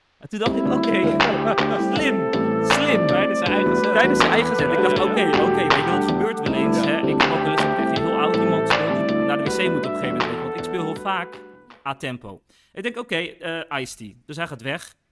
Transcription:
0.45 G3 A3 C4 E4 C5 E5 A5 D6, muted fingered electric bass stroke, kick, closed hi-hat
0.66 D2
0.84 closed hi-hat
1.02 D2 G3 A3 C4 E4
1.21 G4, clap, closed hi-hat
1.59 D2, clap, closed hi-hat
1.77 G3 A3 C4 E4
1.96 A4, kick, closed hi-hat
2.33 A1 G3 A3 C4 E4, closed hi-hat
2.71 D5, clap, closed hi-hat
2.91 G3 A3 C4 E4
3.09 D2, closed hi-hat
3.46 G3 A3 D4 F#4 A4 B4 F#5, muted fingered electric bass stroke, kick, closed hi-hat
3.66 E2
3.84 closed hi-hat
4.02 E2 G3 A3 D4 F#4
4.21 A4, clap, closed hi-hat
4.42 B4
4.59 E2, kick, closed hi-hat
4.77 G3 A3 D4 F#4
4.96 A4, kick, closed hi-hat
5.16 G4
5.33 E1 G3 A3 D4 F#4, kick, clap, closed hi-hat
5.71 G4, clap, closed hi-hat
5.90 G3 A3 D4 F#5
6.08 E2, closed hi-hat
6.46 G3 A3 C4 E4 C5 E5, muted fingered electric bass stroke, kick, closed hi-hat
6.65 D2
6.83 closed hi-hat
7.03 D2 G3 A3 C4 E4
7.21 G4, clap, closed hi-hat
7.59 D2, clap, closed hi-hat
7.77 G3 A3 C4 E4
7.96 A4, kick, closed hi-hat
8.32 A1 G3 A3 C4 E4, closed hi-hat
8.71 D5, clap, closed hi-hat
8.89 G3 A3 C4 E4
9.09 D2, closed hi-hat
9.45 G3 A3 D4 F#4 A4 B4 F#5, muted fingered electric bass stroke, kick, closed hi-hat
9.65 E2
9.84 E5, closed hi-hat
10.02 E2 G3 A3 D4 F#4
10.21 A4, clap, closed hi-hat
10.58 E2, kick, closed hi-hat
10.77 G3 A3 D4 F#4
10.96 B4, kick, closed hi-hat
11.33 G3 A3 D4 F#4, kick, clap, closed hi-hat
11.53 E1
11.71 clap, closed hi-hat
11.90 G3 A3 D4 F#4
12.08 closed hi-hat
12.28 E1

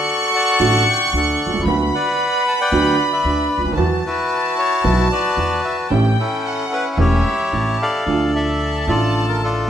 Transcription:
Already playing: F#4 A4 D5 C#6
0.35 D5 F#5 A5
0.60 A1 A2 D3 F#3 A3 F#4
0.90 G5
1.13 D2 D3 A4 D5 F#5
1.46 B1
1.52 C2
1.59 C#2
1.65 D2 D3 F#3 B3 F#4 B5
1.95 B4 D5 F#5
2.48 A5
2.61 B4 D5 G5
2.72 D2 D3 F#3 B3 F#4
2.99 F#5
3.13 B4 E5
3.24 D2 D3
3.58 C#2
3.64 D2
3.71 D#2
3.77 E2 E3 F#3 B3 F#4 A5
4.06 E4 F#4 B4
4.59 C#5
4.84 B1 B2 E3 F#3 B3 F#4
5.12 F#4 B4 D5
5.37 E2 E3
5.65 E5
5.90 A1 A2 E3 A3 C#4 G4 G5
6.20 C#4 E4 A4
6.46 F#5
6.73 B4
6.91 F#5
6.97 E1 E2 E3 A3 C#4 E4 G4 C#5 E5
7.52 A1 A2 A5
7.82 A4 D5 F5
8.06 D2 D3 F3 A3 F4 A5
8.35 A4 E5
8.87 A1 A2 D3 F3 A3 F4 A4 D5
9.28 A#4
9.43 D4 F4 A4

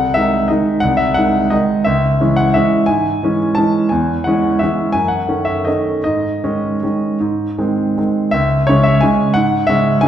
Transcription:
Already playing: C2 F#5
0.14 D#3 G#3 D#4 E5
0.48 D#3 G#3 D#4 D#5
0.80 C2 F#5
0.97 E5
1.14 D#3 G#3 D#4 F#5
1.50 D#3 G#3 D#4 D#5
1.84 C#2 E5
2.21 E3 G#3 C#4
2.36 F#5
2.54 E3 G#3 C#4 E5
2.86 G#2 G#5
3.23 E3 G#3 C#4
3.55 E3 G#3 C#4 A5
3.89 E2 G#5
4.24 E3 G#3 C#4 F#5
4.59 E3 G#3 C#4 E5
4.92 F#2 G#5
5.08 F#5
5.29 D#3 A3 C#4
5.45 E5
5.65 D#3 A3 C#4 D#5
6.04 G#2 D#5
6.44 D#3 G#3 C#4
6.83 D#3 G#3 C#4
7.20 G#2
7.58 D#3 G#3 C4
7.98 D#3 G#3 C4
8.31 C#2 E5
8.67 C#3 G#3 C#4 C#5
8.83 E5
9.01 C#3 G#3 C#4 G#5
9.34 G#2 F#5
9.67 C#3 G#3 C#4 E5
10.01 C#3 G#3 C#4 G#5

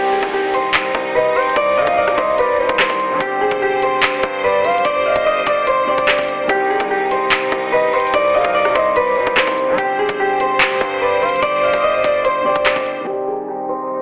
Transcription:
Already playing: C2 C3 D#3 G3 C4 D#4 G4 C5 D5 F5, downlifter
0.12 G#4
0.23 C2, kick, closed hi-hat
0.33 G4
0.54 C5, closed hi-hat
0.74 clap
0.95 C2, kick, closed hi-hat
1.15 B4 D#5
1.36 C5 G5, closed hi-hat
1.43 closed hi-hat
1.49 closed hi-hat
1.56 C2 D5, kick, closed hi-hat
1.76 D#3 D#5 F5
1.87 C2, kick, closed hi-hat
1.97 D5
2.08 C3, cross-stick
2.17 C2 C5 D#5, kick, closed hi-hat
2.38 B4 D5, closed hi-hat
2.59 C3 C5
2.69 C2, kick, closed hi-hat
2.77 D#3 G3 C4 C5, cross-stick, clap, closed hi-hat
2.82 D#4, closed hi-hat
2.90 C2, kick, closed hi-hat
3.00 closed hi-hat
3.10 G3
3.15 D3 G3
3.20 G1 D3 C4 G4 C5, kick, closed hi-hat
3.27 G4
3.41 G#4
3.51 G1, kick, closed hi-hat
3.62 G4
3.82 C5, closed hi-hat
4.03 D2, clap
4.23 G2, kick, closed hi-hat
4.44 B4 D5
4.64 G#1 C5 F5, closed hi-hat
4.71 closed hi-hat
4.78 closed hi-hat
4.85 G1 D5, kick, closed hi-hat
5.05 D#5 F5
5.16 G1, kick, closed hi-hat
5.26 D#5
5.47 G1 D5, kick, closed hi-hat
5.67 C5, closed hi-hat
5.85 D3 G3 C4 D5
5.91 G4
5.98 G1, kick, closed hi-hat
6.08 cross-stick, clap, closed hi-hat
6.18 G1, kick
6.28 closed hi-hat
6.39 F1
6.44 D#3
6.48 C2 C3 G3 C4 D#4 G4, kick, closed hi-hat
6.55 G4
6.70 G#4
6.80 C2, kick, closed hi-hat
6.91 G4
7.11 C5, closed hi-hat
7.32 clap
7.52 C2, kick, closed hi-hat
7.72 B4 D#5
7.93 C5 G5, closed hi-hat
8.00 closed hi-hat
8.07 closed hi-hat
8.14 C2 D5, kick, closed hi-hat
8.34 D#3 D#5 F5
8.44 C2, kick, closed hi-hat
8.54 D5
8.65 C3, cross-stick
8.75 C2 C5 D#5, kick, closed hi-hat
8.96 B4 D5, closed hi-hat
9.16 C3 C5
9.27 C2, kick, closed hi-hat
9.34 D#3 G3 C5, cross-stick, clap, closed hi-hat
9.38 C4 D#4
9.44 C2, kick, closed hi-hat
9.51 closed hi-hat
9.58 closed hi-hat
9.68 G3
9.73 D3 G3
9.78 G1 D3 G3 C4 G4 C5, kick, closed hi-hat
9.84 G4
9.99 G#4
10.09 G1, kick, closed hi-hat
10.20 G4
10.40 C5, closed hi-hat
10.60 D2, clap
10.81 G2, kick, closed hi-hat
11.01 B4 D5
11.22 G#1 C5 F5, closed hi-hat
11.29 closed hi-hat
11.36 closed hi-hat
11.42 G1 D5, kick, closed hi-hat
11.63 D#5 F5
11.73 G1, kick, closed hi-hat
11.83 D#5
12.04 G1 D5, kick, closed hi-hat
12.24 C5, closed hi-hat
12.42 D3 G3 C4 D5
12.48 G4
12.56 G1, kick, closed hi-hat
12.66 cross-stick, clap, closed hi-hat
12.76 G1, kick
12.86 closed hi-hat
12.97 F1
13.01 D#3 G3
13.07 C3 G3 C4 D#4 G4
13.13 G4
13.27 G#4
13.48 G4
13.69 C5

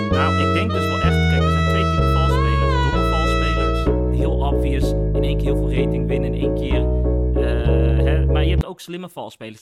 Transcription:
0.09 F#2 E4 G#4 A#4 C#5 E5
0.39 E4 G#4 A#4 C#5
0.69 E4 G#4 A#4 D#5
0.75 E5
1.03 E2 E4 G#4 A#4 E5
1.10 F#5
1.35 E4 G#4 A#4 C#5
1.41 E5
1.66 E4 G#4 A#4 C#5
1.96 C#2 E4 G#4 A#4 C#5
2.01 E5
2.27 E4 G#4 A#4 C#5
2.31 C#5
2.61 E4 G#4 A#4 C#5
2.75 B4
2.92 A#1 E4 G#4 A#4 C#5
2.96 E5
3.23 E4 G#4 A#4 C#5
3.55 E4 G#4 A#4 C#5
3.86 B1 D#4 F#4 A4 C#5
4.18 D#4 F#4 A4 C#5
4.51 D#4 F#4 A4 C#5
4.81 G#1 D#4 F#4 A4 C#5
5.14 D#4 F#4 A4 C#5
5.45 D#4 F#4 A4 C#5
5.76 A1 D#4 F#4 A4 C#5
6.09 D#4 F#4 A4 C#5
6.41 D#4 F#4 A4 C#5
6.70 B1 D#4 F#4 A4 D#5
7.04 D#4 F#4 A4 C#5
7.35 D#4 F#4 A4 C#5
7.65 C#2 E4 G#4 A#4 C#5
7.97 E4 G#4 A#4 C#5
8.28 E4 G#4 A#4 C#5
8.58 D#2

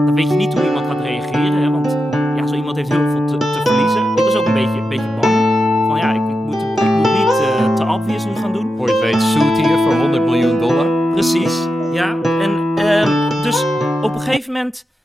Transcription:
Already playing: D3 D4 D5
0.30 F#4
0.56 D3 C4 D4 F#4
1.34 D3
1.84 C4
2.13 D3
2.91 D3
3.41 A4
3.66 A2 B4
4.18 C5
4.46 A2
4.98 C#4
5.23 A2 A4
6.02 A2
6.53 G4
6.77 A2 G4
7.05 A4
7.30 C5
7.58 A2
8.09 C#4
8.36 A2
8.88 C5
9.13 A2 A4
9.40 E4
9.64 E4
9.90 E3 B3
10.42 B3
10.69 E3
11.21 B3
11.45 E3
12.25 E3
12.77 G#4
13.03 D3 A4
13.31 A4
13.53 F#4 C5
13.81 D3
14.33 C4

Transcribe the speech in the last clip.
Dan weet je niet hoe iemand gaat reageren, hè, want ja, zo iemand heeft heel veel te, te verliezen. Ik was ook een beetje, beetje bang. Van ja, ik, ik, moet, ik moet niet uh, te obvious nu gaan doen. Voor je het weet, suit hier voor 100 miljoen dollar. Precies, ja. En um, dus op een gegeven moment